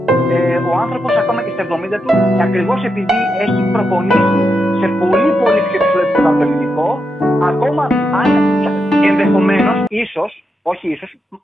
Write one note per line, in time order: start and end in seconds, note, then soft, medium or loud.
0.00 0.11 D3 soft
0.00 0.12 F#3 soft
0.00 0.11 A3 medium
0.00 0.11 E5 medium
0.08 2.10 B2 soft
0.08 2.09 C3 soft
0.08 2.09 E3 soft
0.08 1.14 C5 medium
1.09 2.08 D5 medium
2.09 3.46 B2 soft
2.09 3.46 G3 soft
2.09 3.08 E5 medium
2.13 3.46 B3 medium
3.09 4.16 F#5 medium
3.47 3.78 B2 soft
3.47 3.78 G3 soft
3.47 3.79 B3 soft
4.10 4.60 A2 soft
4.10 4.60 G3 soft
4.10 5.18 B4 medium
4.16 4.61 C#4 medium
5.13 5.50 C#5 medium
5.46 5.80 D5 medium
5.81 6.15 C#5 medium
6.15 7.17 D3 medium
6.15 7.17 B3 soft
6.15 7.17 D4 medium
6.15 7.84 B4 medium
7.20 8.19 D3 medium
7.20 8.20 A3 soft
7.20 8.20 F#4 medium
7.91 8.22 B3 medium
8.24 9.22 G3 medium
8.24 9.22 A3 soft
8.24 8.88 D4 loud
8.92 9.24 D4 loud
9.24 9.55 G3 soft
9.24 9.56 A3 soft
9.24 9.56 D4 medium
9.59 9.87 B3 medium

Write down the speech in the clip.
ε, ο άνθρωπος ακόμα και στα 70 του, ακριβώς επειδή έχει προπονήσει σε πολύ πολύ πιο υψηλό επίπεδο από το ελληνικό, ακόμα αν ενδεχομένως, ίσως, όχι ίσως,